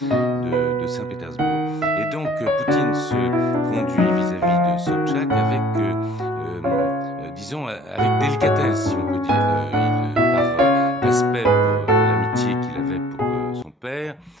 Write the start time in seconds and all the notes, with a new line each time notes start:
0.11 B2 D#5
0.52 B4
1.39 D#3 F#5
1.82 E5
2.25 D#5
2.46 C#5
2.68 D3 F#4 D5
3.11 B2
3.33 E4
3.54 D4
3.76 C#4
3.98 F#3 D#4 D#5
4.42 F3 F4
4.86 D#3 F#4
5.08 C#3
5.30 A2 C#4 F#5
5.75 E4
6.20 F#4
6.64 C#3 F4 C#5
6.71 B4
6.78 C#5
7.98 A2 F#4 F#5
8.20 G#4
8.41 G#2 F#4 C#5
8.63 E4
8.85 F#2 D4
9.07 C#4
9.29 G#2 B3 G#5
9.73 A2 D4 F#5
10.16 B2 E4 E5
10.37 D5
10.58 C#3 F4 C#5
11.02 B2 F#4
11.45 G#2 G#4 B4
11.88 A2 F#4 A4
12.33 B2
12.76 C#3
13.19 B2 G#4